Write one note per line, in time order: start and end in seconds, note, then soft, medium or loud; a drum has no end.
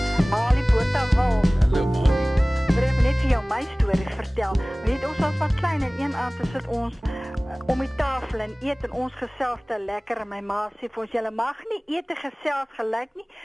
0.00 0.15 G1 medium
0.00 1.68 G3 medium
0.00 1.69 D4 medium
0.00 1.71 F4 medium
0.00 1.72 B4 medium
0.00 0.22 F5 loud
0.06 closed hi-hat soft
0.18 0.77 A1 loud
0.18 0.53 D5 loud
0.18 snare loud
0.37 closed hi-hat medium
0.50 1.75 B4 loud
0.50 kick medium
0.50 closed hi-hat medium
0.69 kick medium
0.69 closed hi-hat soft
0.80 1.10 G1 medium
0.80 closed hi-hat medium
0.99 closed hi-hat medium
1.11 1.42 F1 loud
1.11 kick medium
1.11 closed hi-hat medium
1.30 closed hi-hat soft
1.44 1.73 E1 medium
1.44 snare loud
1.61 kick loud
1.61 closed hi-hat medium
1.72 2.04 B1 medium
1.72 2.04 G3 medium
1.72 2.04 D4 medium
1.72 2.05 F4 medium
1.72 2.06 A4 medium
1.72 closed hi-hat medium
1.94 closed hi-hat medium
2.02 2.65 C2 loud
2.02 4.50 E3 medium
2.02 4.51 C4 medium
2.02 kick loud
2.06 4.52 D4 medium
2.06 2.41 G4 medium
2.06 4.53 C5 medium
2.06 closed hi-hat medium
2.25 closed hi-hat soft
2.37 2.71 E5 loud
2.37 kick medium
2.37 closed hi-hat medium
2.56 closed hi-hat soft
2.68 3.27 B1 medium
2.68 3.33 C5 loud
2.68 snare loud
2.87 closed hi-hat medium
3.00 kick medium
3.00 closed hi-hat medium
3.19 closed hi-hat soft
3.30 3.90 D2 medium
3.30 3.94 G4 medium
3.30 kick medium
3.30 closed hi-hat medium
3.49 closed hi-hat soft
3.61 closed hi-hat medium
3.80 kick medium
3.80 closed hi-hat soft
3.93 4.52 C2 medium
3.93 snare loud
4.11 closed hi-hat medium
4.24 closed hi-hat medium
4.43 closed hi-hat soft
4.51 5.15 D#2 medium
4.51 6.99 G3 medium
4.51 7.00 C#4 medium
4.51 kick loud
4.56 7.02 F4 soft
4.56 4.92 A#4 medium
4.56 4.64 B4 medium
4.56 closed hi-hat medium
4.64 7.06 C5 medium
4.74 closed hi-hat soft
4.87 5.51 C5 loud
4.87 kick medium
4.87 snare soft
4.87 closed hi-hat medium
5.05 closed hi-hat soft
5.18 5.77 G2 medium
5.18 snare loud
5.37 closed hi-hat medium
5.50 5.84 A4 medium
5.50 kick medium
5.50 closed hi-hat medium
5.68 closed hi-hat soft
5.80 6.39 F2 medium
5.80 6.75 A#4 medium
5.80 closed hi-hat medium
5.99 closed hi-hat soft
6.11 closed hi-hat medium
6.30 closed hi-hat soft
6.43 6.90 A#1 medium
6.43 snare loud
6.61 closed hi-hat medium
6.73 closed hi-hat medium
6.93 muted upright bass stroke soft
6.93 closed hi-hat medium
7.03 7.65 D2 medium
7.03 9.50 A3 medium
7.03 9.51 D4 medium
7.03 kick loud
7.03 closed hi-hat medium
7.08 9.53 C4 medium
7.08 9.52 F4 medium
7.24 closed hi-hat soft
7.37 kick medium
7.37 closed hi-hat soft
7.55 closed hi-hat soft
7.69 8.28 C2 loud
7.69 8.03 D5 medium
7.69 snare loud
7.86 closed hi-hat soft
7.99 8.35 C5 medium
7.99 kick medium
7.99 closed hi-hat medium
8.18 closed hi-hat soft
8.30 8.90 B1 medium
8.30 kick medium
8.30 closed hi-hat medium
8.34 8.67 B4 medium
8.49 closed hi-hat soft
8.61 closed hi-hat medium
8.65 8.98 C5 medium
8.80 kick medium
8.80 closed hi-hat soft
8.93 9.52 G1 medium
8.93 9.44 D5 medium
8.93 snare loud
9.12 closed hi-hat soft
9.24 closed hi-hat medium
9.44 closed hi-hat soft
9.52 11.37 G3 medium
9.52 11.38 C#4 medium
9.56 10.15 A1 medium
9.56 9.90 G4 medium
9.56 9.65 A#4 soft
9.56 11.39 F#5 medium
9.56 kick loud
9.56 closed hi-hat medium
9.64 11.42 B4 medium
9.75 closed hi-hat soft
9.88 10.10 E5 medium
9.88 kick medium
9.88 snare soft
9.88 closed hi-hat soft
10.06 10.55 C#5 medium
10.06 closed hi-hat soft
10.18 10.77 C#2 medium
10.18 snare loud
10.37 closed hi-hat soft
10.50 10.76 B4 medium
10.50 kick medium
10.50 closed hi-hat medium
10.69 closed hi-hat soft
10.76 10.86 D#5 medium
10.76 closed hi-hat medium
10.81 11.40 B1 medium
10.81 11.76 C#5 medium
10.99 closed hi-hat soft
11.11 kick medium
11.11 closed hi-hat medium
11.31 closed hi-hat soft
11.40 12.04 G3 soft
11.40 11.50 B3 soft
11.40 12.05 F#4 soft
11.40 12.06 B4 soft
11.48 12.08 C#4 soft